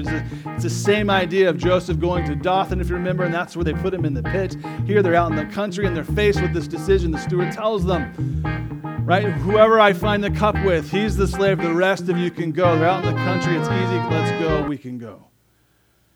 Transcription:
<<
  \new Staff \with { instrumentName = "Trumpet" } { \time 4/4 \key bes \mixolydian \tempo 4 = 114 r1 | r1 | r1 | r1 |
r1 | r1 | f'8. aes'16 c''8. bes'4 aes'8. g'8 | }
  \new Staff \with { instrumentName = "Tonewheel organ" } { \time 4/4 \key bes \mixolydian r1 | r1 | r1 | r1 |
r1 | r1 | r8. <c' ees' aes'>8 r8 <c' ees' aes'>8 r8 <c' ees' aes'>8 r8 <c' ees' aes'>16 | }
  \new Staff \with { instrumentName = "Clean electric guitar" } { \time 4/4 \key bes \mixolydian <f bes ees' aes'>16 r8 <bes ees' aes'>16 r8 <f bes ees' aes'>16 r16 <f bes ees' aes'>16 r8. <f bes ees' aes'>16 r8. | <f bes c' g'>16 r8 <bes c' g'>16 r8 <f bes c'>16 r16 <bes c' g'>16 r8. <f bes c'>16 r8. | <f bes ees' aes'>16 r8 <bes ees' aes'>16 r8 <bes ees' aes'>16 r16 <f bes ees' aes'>16 r8. <f bes ees' aes'>16 r8. | <f bes c' g'>16 r8 <bes c' g'>16 r8 <f bes c' g'>16 r16 <f bes c' g'>16 r8. <f bes c' g'>16 r8. |
<f bes ees' aes'>16 r8 <bes ees' aes'>16 r8 <f bes ees' aes'>16 r16 <f bes ees' aes'>16 r8. <f bes ees' aes'>16 r8. | <f bes c' g'>16 r8 <bes c' g'>16 r8 <f c' g'>16 r16 <f bes c' g'>16 r8. <f bes c' g'>16 r8. | <f bes aes'>16 r4 r16 <f bes ees' aes'>16 r16 <f bes ees' aes'>16 r8 <bes ees' aes'>16 <f bes ees' aes'>16 r8 <bes ees' aes'>16 | }
  \new Staff \with { instrumentName = "Trombone" } { \clef bass \time 4/4 \key bes \mixolydian r1 | r1 | r1 | r1 |
r1 | r1 | f8. aes16 c'8. bes4 aes8. g8 | }
  \new Staff \with { instrumentName = "Clean electric guitar" } { \clef bass \time 4/4 \key bes \mixolydian ees8 d16 ees8 f8 r16 aes8 r16 f16 f8 r8 | ees8 d16 ees8 f8 r16 g8 r16 f16 f8 ees8 | ees8 d16 ees8 f8 r16 aes8 r16 f16 f8 ees8 | ees8 d16 ees8 f8 r16 g8 r16 f16 f8 ees8 |
ees8 d16 ees8 f8 r16 aes8 r16 f16 f8 ees8 | ees8 d16 ees8 f8 r16 g8 r16 f16 f8 ees8 | ees8 d16 ees8 f8 r16 aes8 r16 f16 f8 ees8 | }
  \new Staff \with { instrumentName = "Fingered electric bass" } { \clef bass \time 4/4 \key bes \mixolydian bes,,8 r8 bes,8. bes,,8 r8. bes,,16 r16 ees,8 | ees,8 r8 c,8 r16 ees8 r8 ees,8 r16 c16 ees,16 | bes,,8 r8 bes,8. bes,,8 r8. bes,,16 r16 d,8 | ees,8 r8 c,8 r16 ees8 r8 ees,8 r16 c16 ees,16 |
bes,,8 r8 bes,8. bes,,8 r8. bes,,16 r16 ees,8 | ees,8 r8 c,8 r16 ees16 r2 | bes,8 r16 bes,8. ees8 bes,8. bes,8 r16 bes,,16 r16 | }
>>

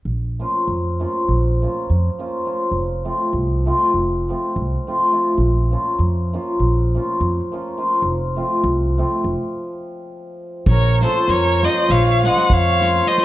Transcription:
<<
  \new Staff \with { instrumentName = "Violin" } { \time 9/8 \key bes \minor \tempo 4. = 68 r1 r8 | r1 r8 | r1 r8 | r1 r8 |
des''8 c''8 des''8 ees''8 f''8 ges''8 f''4 ees''8 | }
  \new Staff \with { instrumentName = "Accordion" } { \time 9/8 \key bes \minor r1 r8 | r1 r8 | r1 r8 | r1 r8 |
bes'8 a'8 bes'8 c''8 des''8 ees''8 des''4 c''8 | }
  \new Staff \with { instrumentName = "Hammered dulcimer" } { \time 9/8 \key bes \minor r8 <f bes des' f'>8 r8 <f bes des' f'>8 r8 <f bes des' f'>8 r8 <f bes des' f'>8 <f bes des' f'>8 | r8 <f a c' f'>8 r8 <f a c' f'>8 r8 <f a c' f'>8 r8 <f a c' f'>8 <f a c' f'>8 | r8 <f bes des' f'>8 r8 <f bes des' f'>8 r8 <f bes des' f'>8 r8 <f bes des' f'>8 <f bes des' f'>8 | r8 <f a c' f'>8 r8 <f a c' f'>8 r2 r8 |
r8 <f bes des' f'>8 r8 <f bes des' f'>8 r8 <f bes des' f'>8 r8 <f bes des' f'>8 <f bes des' f'>8 | }
  \new Staff \with { instrumentName = "Upright bass" } { \clef bass \time 9/8 \key bes \minor bes,,4 f,4 bes,,4 f,8 r4 | f,,4 c,4 f,,4 c,8 r4 | bes,,4 f,4 bes,,4 f,8 r4 | f,,4 c,4 f,,16 r2 r16 |
bes,,4 f,4 bes,,4 f,4. | }
  \new DrumStaff \with { instrumentName = "Drums" } \drummode { \time 9/8 r4 r4 r4 r4. | r4 r4 r4 r4. | r4 r4 r4 r4. | r4 r4 r4 r4. |
bd8 sn8 sn8 sn8 sn8 sn16 sn16 bd8 sn8 sn16 sn16 | }
>>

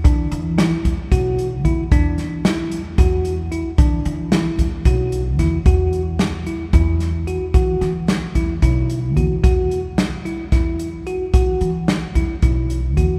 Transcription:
<<
  \new Staff \with { instrumentName = "Tine electric piano" } { \time 7/8 \key c \lydian \tempo 4 = 112 d'4 e'4 fis'4 e'8 | d'4 e'4 fis'4 e'8 | d'4 e'4 fis'4 e'8 | fis'4 r8 e'8 e'4 fis'8 |
fis'4 r8 e'8 e'4 fis'8 | fis'4 r8 e'8 e'4 fis'8 | fis'4 r8 e'8 e'4 fis'8 | }
  \new Staff \with { instrumentName = "Upright bass" } { \clef bass \time 7/8 \key c \lydian e8 e4 e,8 b,,4 e,8 | e,2 e,4. | e8 e4 e,8 b,,4 e,8 | e,2 e,4. |
e8 e4 e,8 b,,4 e,8 | e,2 e,4. | e8 e4 e,8 b,,4 e,8 | }
  \new DrumStaff \with { instrumentName = "Drums" } \drummode { \time 7/8 <hh bd>8 hh8 <hh sn>8 <hh bd>8 <hh bd>8 hh8 <hh bd>8 | <hh bd>8 <hh sn>8 <hh sn>8 hh8 <hh bd>8 hh8 hh8 | <hh bd>8 hh8 <hh sn>8 <hh bd>8 <hh bd>8 hh8 <hh bd sn>8 | <hh bd>8 hh8 <hh sn>8 hh8 <hh bd>8 <hh sn>8 hh8 |
<hh bd>8 <hh sn>8 <hh sn>8 <hh bd>8 <hh bd>8 hh8 <hh bd>8 | <hh bd>8 hh8 <hh sn>8 hh8 <hh bd sn>8 hh8 hh8 | <hh bd>8 hh8 <hh sn>8 <hh bd>8 <hh bd>8 hh8 <hh bd>8 | }
>>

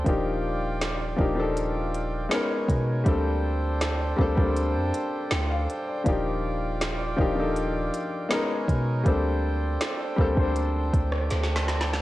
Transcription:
<<
  \new Staff \with { instrumentName = "Harmonium" } { \time 4/4 \key bes \major \tempo 4 = 80 <f' d'' g''>2. <dis' ais' cis'' gis''>4 | <d' a' c'' g''>1 | <f' d'' g''>2. <dis' ais' cis'' gis''>4 | <d' a' c'' g''>1 | }
  \new Staff \with { instrumentName = "Grand piano" } { \time 4/4 \key bes \major << { r1 | r2. g''16 f''8 d''16~ | d''16 r2. r8. | r1 | } \\ { <f bes d' ees' g'>4~ <f bes d' ees' g'>16 r16 <f bes d' ees' g'>16 <f bes d' ees' a'>4~ <f bes d' ees' a'>16 <gis b cis' dis' ais'>8. r16 | <g bes c' d' a'>4~ <g bes c' d' a'>16 r16 <g bes c' d' a'>16 <g bes c' d' a'>4. r8. | <f bes d' ees' g'>4~ <f bes d' ees' g'>16 r16 <f bes d' ees' g'>16 <f bes d' ees' a'>4~ <f bes d' ees' a'>16 <gis b cis' dis' ais'>8. r16 | <g bes c' d' a'>4~ <g bes c' d' a'>16 r16 <g bes c' d' a'>16 <g bes c' d' c''>4. r8. | } >> }
  \new Staff \with { instrumentName = "808-style bass" } { \clef bass \time 4/4 \key bes \major ees,,4. ees,,4. r8 b,8 | d,4. d,16 d,8 f,16 r8 d,8 r8 | ees,,4. ees,,4 r4 b,8 | d,4 r8 d,16 d,8. d,8 d,4 | }
  \new DrumStaff \with { instrumentName = "Drums" } \drummode { \time 4/4 <hh bd>4 <hh sn>8 bd8 hh8 hh8 <hh sn>8 <hh bd>8 | <hh bd>4 <hh sn>8 bd16 bd16 hh8 hh8 <hh sn>8 hh8 | <hh bd>4 <hh sn>8 bd8 hh8 hh8 <hh sn>8 <hh bd>8 | <hh bd>4 <hh sn>8 bd16 bd16 hh8 <hh bd>16 ss16 \tuplet 3/2 { <hh sn>16 sn16 sn16 <hh sn>16 sn16 sn16 } | }
>>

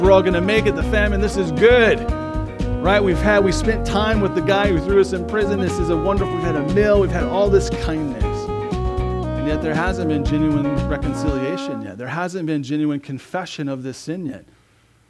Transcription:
<<
  \new Staff \with { instrumentName = "Clean electric guitar" } { \time 4/4 \key b \major \tempo 4 = 118 <fis b dis' ais'>16 r8 <b dis' ais'>16 r8 <fis b dis' ais'>16 r8 <b dis' ais'>16 r8 <fis b dis' ais'>16 r8. | <fis b dis' ais'>16 r8 <b dis' ais'>16 r8 <fis b dis' ais'>16 r8 <b dis' ais'>16 r8 <fis b dis' ais'>16 r8. | <fis b dis' ais'>16 r8 <b dis' ais'>16 r8 <fis b dis' ais'>16 r8 <b dis' ais'>16 r8 <fis b dis' ais'>16 r8. | <fis b dis' ais'>16 r8 <b dis' ais'>16 r8 <fis b dis' ais'>16 r8 <b dis' ais'>16 r8 <fis b dis' ais'>16 r8. |
<fis b dis' ais'>16 r8 <b dis' ais'>16 r8 <fis b dis' ais'>16 r8 <b dis' ais'>16 r8 <fis b dis' ais'>16 r8. | <fis cis' dis' ais'>16 r8 <cis' dis' ais'>16 r8 <fis cis' dis' ais'>16 r2 r16 | }
  \new Staff \with { instrumentName = "Tenor saxophone" } { \time 4/4 \key b \major dis'8. cis'8. b8 ais8 cis'16 b16 ais4 | dis'8. r16 b4 dis'4 ais4 | dis'8. cis'8. b8 ais8 cis'16 b16 gis'4 | fis'8. cis'8. r8 b8 ais4 r8 |
gis'8 gis'8 fis'4 dis'8. ais16 ais4 | dis'8. cis'8. cis'2 r8 | }
  \new Staff \with { instrumentName = "Tine electric piano" } { \time 4/4 \key b \major <fis ais b dis'>4~ <fis ais b dis'>16 <fis ais b cis'>4~ <fis ais b cis'>16 <fis ais b dis'>4 <fis ais b dis'>8~ | <fis ais b dis'>8. <fis b dis' ais'>4 <fis ais b cis'>4~ <fis ais b cis'>16 <b, fis ais cis'>4 | <fis ais cis' dis'>4~ <fis ais cis' dis'>16 <fis ais cis' fis'>4~ <fis ais cis' fis'>16 <fis ais cis' fis'>4 <fis ais cis' fis'>8~ | <fis ais cis' fis'>8. <fis ais cis' fis'>4 <fis ais cis' fis'>4~ <fis ais cis' fis'>16 <fis ais cis' fis'>8 <fis ais b dis'>8~ |
<fis ais b dis'>4~ <fis ais b dis'>16 <fis ais b cis'>4~ <fis ais b cis'>16 <fis ais b fis'>4 <fis ais b dis'>8 | r8. <fis ais cis' dis'>4 <fis ais cis' dis'>16 r2 | }
  \new Staff \with { instrumentName = "Upright bass" } { \clef bass \time 4/4 \key b \major gis,,16 r16 gis,,16 r16 b,,16 r16 b,,4 dis,8. fis,,8. | fis,,8 gis,,16 r16 gis,,16 r16 gis,,8 b,,16 r16 gis,,16 fis,,8. dis,16 r16 | b,,16 r16 b,,16 r16 dis,16 r16 dis,4 fis,8. ais,,8. | ais,,8 b,,16 r16 b,,16 r16 b,,8 dis,16 r16 b,,16 ais,,8. gis,,16 r16 |
gis,,16 r16 gis,,16 r16 b,,16 r16 b,,4 dis,8. fis,8. | b,,8 b,,16 r16 b,,16 r16 ais,,8 r2 | }
  \new DrumStaff \with { instrumentName = "Drums" } \drummode { \time 4/4 <hh bd>16 hh16 hh16 hh16 <hh sn>16 <hh bd>16 <hh bd>16 <hh sn>16 hh16 hh16 hh16 hh16 <hh sn>16 <hh bd sn>16 hh16 hh16 | <hh bd>16 hh16 hh16 hh16 <hh sn>16 bd16 <hho bd>8 hh16 hh16 hh16 hh16 sn8 toml16 tomfh16 | <hh bd>16 hh16 hh16 hh16 <hh sn>16 <hh bd>16 <hh bd>16 hh16 hh16 <hh sn>16 hh16 hh16 <hh sn>16 <hh bd>16 hh16 hh16 | <hh bd>16 hh16 hh16 hh16 <hh sn>16 bd16 <hho bd>16 sn16 hh16 hh16 hh16 hh16 <hh sn>16 <hh bd>16 hho16 <hh sn>16 |
<hh bd>16 hh16 hh16 hh16 <hh sn>16 <hh bd sn>16 <hh bd>16 hh16 hh16 hh16 hh16 hh16 <hh sn>16 <hh bd>16 hh16 hh16 | <hh bd>16 hh16 hh16 hh16 <hh sn>16 bd16 <hho bd>16 sn16 <cymc bd>4 r4 | }
>>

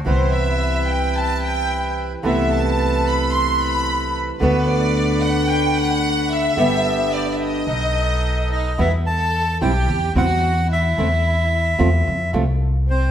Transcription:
<<
  \new Staff \with { instrumentName = "Bandoneon" } { \time 4/4 \key b \phrygian \tempo 4 = 110 r1 | r1 | r1 | r2. r8 dis''8 |
\key e \minor e''8 a''4 g''4 fis''4 e''8~ | e''2~ e''8 r4 c''8 | }
  \new Staff \with { instrumentName = "Violin section" } { \time 4/4 \key b \phrygian c''8 e''4 g''8 a''8 g''4 r8 | e''8 a''4 b''8 c'''8 b''4 r8 | b'8 d''4 fis''8 g''8 fis''4 e''8~ | e''4 d''16. e''32 ees''2 dis'8 |
\key e \minor e'8 a'4 g'4 fis'4 e'8~ | e'2~ e'8 r4 c'8 | }
  \new Staff \with { instrumentName = "Bandoneon" } { \time 4/4 \key b \phrygian <e' b'>1 | <a' b'>1 | <d' fis' b'>1 | <b g' a'>2 <b dis' a'>2 |
\key e \minor r1 | r1 | }
  \new Staff \with { instrumentName = "Nylon-string guitar" } { \time 4/4 \key b \phrygian <c e g b e'>1 | <c e a b e'>1 | <d a b fis'>1 | <d g b g'>2 r2 |
\key e \minor <b, e g b e'>8 r4 <c e g c' e'>8 r8 <c e g c' e'>8 r4 | <e a c' e'>8 r4 <c f a c' f'>8 r8 <c f a c' f'>8 r4 | }
  \new Staff \with { instrumentName = "Upright bass" } { \clef bass \time 4/4 \key b \phrygian c,1 | c,1 | d,1 | g,,2 b,,2 |
\key e \minor e,4. b,,8 e,8 e,4. | e,4. e,8 f,8 c,4. | }
>>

